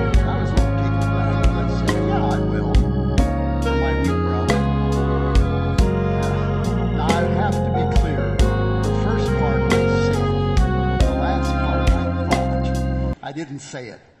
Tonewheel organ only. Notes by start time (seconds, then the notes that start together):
Already playing: F#3 A#3 C#4 G#4
0.57 F3 G#3 C#4 G#4
1.86 F#3 C#4 D#4 G#4
3.17 F3 C#4 D#4 A#4
4.48 G#3 B3 C#4 G#4
5.79 F#3 A#3 G#4 F5
7.74 F4 A#4
7.95 G#4 C#5
8.18 C5 F5
8.39 F#3 A#3 C4 G#4
11.00 F3 C4 D#4 C5